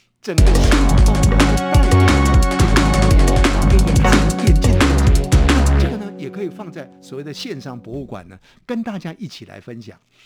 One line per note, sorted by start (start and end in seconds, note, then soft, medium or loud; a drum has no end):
0.38 0.88 F#1 loud
0.38 4.43 F#3 medium
0.38 4.43 C#4 medium
0.38 4.47 C#4 medium
0.38 2.40 C#5 medium
0.38 4.43 F#5 medium
0.38 kick loud
0.38 closed hi-hat medium
0.38 closed hi-hat loud
0.47 snare medium
0.47 closed hi-hat soft
0.55 4.47 F#4 medium
0.55 cross-stick soft
0.55 closed hi-hat medium
0.55 shaker medium
0.62 4.47 C#6 medium
0.62 kick medium
0.62 snare medium
0.62 closed hi-hat soft
0.68 4.47 F#5 medium
0.72 snare loud
0.72 closed hi-hat loud
0.72 closed hi-hat medium
0.81 shaker soft
0.89 1.22 G#1 loud
0.89 closed hi-hat medium
0.89 shaker medium
0.98 kick loud
0.98 snare medium
1.06 closed hi-hat loud
1.06 closed hi-hat medium
1.15 snare medium
1.15 closed hi-hat soft
1.23 1.56 G#1 loud
1.23 kick loud
1.23 closed hi-hat medium
1.23 shaker medium
1.32 cross-stick medium
1.40 snare loud
1.40 closed hi-hat loud
1.40 closed hi-hat medium
1.49 cross-stick soft
1.49 shaker soft
1.57 closed hi-hat medium
1.57 shaker medium
1.74 kick loud
1.74 closed hi-hat loud
1.74 closed hi-hat medium
1.83 snare soft
1.83 closed hi-hat soft
1.91 2.07 F#2 loud
1.91 cross-stick medium
1.91 closed hi-hat medium
1.91 shaker medium
2.00 closed hi-hat soft
2.08 2.41 C#2 loud
2.08 snare loud
2.08 closed hi-hat medium
2.17 cross-stick soft
2.17 shaker soft
2.26 snare soft
2.26 closed hi-hat medium
2.26 shaker medium
2.34 kick loud
2.34 shaker soft
2.43 4.45 B4 medium
2.43 closed hi-hat medium
2.51 snare medium
2.51 closed hi-hat soft
2.60 2.92 G#1 loud
2.60 kick loud
2.60 snare soft
2.60 closed hi-hat medium
2.60 shaker medium
2.68 snare medium
2.77 snare loud
2.77 closed hi-hat medium
2.77 closed hi-hat loud
2.85 snare soft
2.85 shaker soft
2.94 3.09 G#1 medium
2.94 snare loud
2.94 closed hi-hat medium
2.94 shaker medium
3.02 snare loud
3.02 closed hi-hat medium
3.11 3.60 F#1 loud
3.11 kick loud
3.11 closed hi-hat medium
3.19 snare medium
3.19 closed hi-hat soft
3.28 cross-stick medium
3.28 closed hi-hat medium
3.28 shaker medium
3.36 kick medium
3.36 snare medium
3.36 closed hi-hat soft
3.45 snare loud
3.45 closed hi-hat medium
3.53 shaker soft
3.62 3.95 G#1 loud
3.62 closed hi-hat medium
3.62 shaker medium
3.70 kick loud
3.70 snare medium
3.79 closed hi-hat medium
3.87 snare medium
3.87 closed hi-hat soft
3.96 4.29 G#1 loud
3.96 kick loud
3.96 closed hi-hat medium
3.96 shaker medium
4.04 4.09 F#4 medium
4.04 4.09 C#5 medium
4.04 4.09 F#5 medium
4.04 cross-stick medium
4.13 snare loud
4.13 closed hi-hat medium
4.21 cross-stick soft
4.21 shaker soft
4.30 closed hi-hat medium
4.30 shaker medium
4.39 snare medium
4.47 kick loud
4.47 closed hi-hat medium
4.56 closed hi-hat soft
4.64 4.80 F#2 loud
4.64 kick medium
4.64 cross-stick soft
4.64 closed hi-hat medium
4.64 shaker medium
4.73 closed hi-hat soft
4.81 5.14 C#2 loud
4.81 snare loud
4.81 closed hi-hat medium
4.90 cross-stick soft
4.90 shaker soft
4.98 closed hi-hat medium
4.98 shaker medium
5.07 kick loud
5.07 shaker soft
5.15 closed hi-hat medium
5.24 closed hi-hat soft
5.32 5.82 C#2 loud
5.32 kick loud
5.32 snare soft
5.32 closed hi-hat medium
5.32 shaker medium
5.49 snare loud
5.49 closed hi-hat medium
5.58 shaker soft
5.66 closed hi-hat medium
5.66 shaker medium